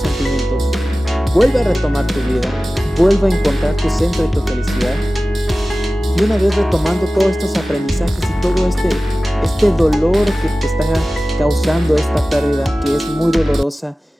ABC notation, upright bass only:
X:1
M:4/4
L:1/16
Q:"Swing 16ths" 1/4=88
K:F#dor
V:1 name="Upright bass" clef=bass
F,,,3 C,,4- C,, A,,,6 F,,,2 | F,,,16- | F,,,3 C,,8- C,,2 z F,,,2 | F,,,16- |
F,,,3 C,,8- C,, F,,,2 F,,,2 |]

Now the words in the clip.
sentimientos. Vuelve a retomar tu vida. Vuelve a encontrar tu centro y tu felicidad. Y una vez retomando todos estos aprendizajes y todo este, este dolor que te está causando esta pérdida, que es muy dolorosa,